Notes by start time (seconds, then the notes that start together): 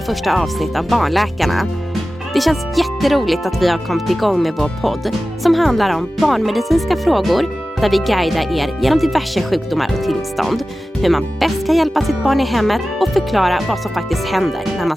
Already playing: C2 C4 E4 G4 C5 G5
0.10 G3 C4 E4 C5, closed hi-hat
0.23 A5
0.36 D2 C3 E3 G3 C4 E4 C5 C6, kick, closed hi-hat
0.62 G3 C4 E4 C5
0.89 E2 G3 C4 E4 C5, snare, closed hi-hat
1.16 G3 C4 E4 C5
1.40 F2 F3 A3 C4 F4 A4, kick, closed hi-hat
1.44 C5
1.68 C4 F4 A4, closed hi-hat
1.95 A3 C4 F4 A4, snare, closed hi-hat
2.21 C4 F4 A4 D5, closed hi-hat
2.47 C2 F3 A3 C4 F4 A4 D5, kick, closed hi-hat
2.73 C4 F4 G4 A4 C5
3.00 A3 C4 F4 G4 A4 C5, snare, closed hi-hat
3.26 C4 F4 A4
3.51 A1 A2 E3 A3 C4 E4 A4, kick, closed hi-hat
3.55 C5
3.79 A3 C4 E4 A4, closed hi-hat
4.06 A3 C4 E4 A4, snare, closed hi-hat
4.32 A3 C4 E4 A4, closed hi-hat
4.59 B1 A2 E3 A3 C4 E4 A4, kick, closed hi-hat
4.85 A3 C4 E4 A4
5.11 A1 A3 C4 E4 A4 C5, snare, closed hi-hat
5.38 A3 C4 E4 A4
5.63 G1 G3 D4 G4 B4 D5, kick, closed hi-hat
5.91 D4 G4 B4, closed hi-hat
6.18 G3 D4 G4 B4, snare, closed hi-hat
6.44 D4 G4 A#4 B4 D5, closed hi-hat
6.71 D2 G3 D4 G4 A#4 B4 D5, kick, closed hi-hat
6.97 D4 G4 A#4 B4 D5
7.23 G3 D4 G4 B4 E5, snare, closed hi-hat
7.50 D4 G4 B4 E5
7.75 C2 C3 E3 G3 C4 E4 G4 C5 E5, kick, closed hi-hat
7.80 E5
8.04 G3 C4 E4 C5 D#5 G5, closed hi-hat
8.30 C2 G3 C4 E4 C5 D#5 G5, snare, closed hi-hat
8.56 G3 C4 E4 C5 D#5 G5, closed hi-hat
8.83 B1 C3 E3 G3 C4 E4 C5 E5, kick, closed hi-hat
9.09 G3 C4 E4 C5
9.35 A1 G3 C4 E4 C5, snare, closed hi-hat
9.62 G3 C4 E4 C5
9.87 G1 G3 D4 G4 B4 C5 D5, kick, closed hi-hat
9.91 E5
10.10 B4
10.15 D4 G4 B4 D5, closed hi-hat
10.42 G3 D4 G4 B4, snare, closed hi-hat
10.68 D4 G4 B4, closed hi-hat
10.95 D2 G3 D4 G4 B4, kick, closed hi-hat
11.21 D4 G4 B4 A5
11.48 G3 D4 G4 B4 G5, snare, closed hi-hat
11.74 D4 G4 B4
11.99 D2 D3 A3 C4 F#4 G4 A4 B4 D5, kick, closed hi-hat
12.03 D5
12.21 F#4
12.27 C4 F#4 A4, closed hi-hat
12.53 A3 C4 F#4 A4, snare, closed hi-hat
12.79 C4 F#4 A4 D5, closed hi-hat
13.06 B1 D3 A3 C4 F#4 A4 D5, kick, closed hi-hat
13.33 C4 F#4 A4 D5
13.59 A1 A3 C4 F#4 A4 C5 E5, snare, closed hi-hat
13.87 C4 F#4 A4 C5 E5
14.11 G1 G3 D4 F#4 G4 B4 E5, kick, closed hi-hat
14.15 B4 D5
14.33 G4
14.39 D4 G4 B4 D5 G5, closed hi-hat
14.65 G3 D4 G4 B4 D5 G5, snare, closed hi-hat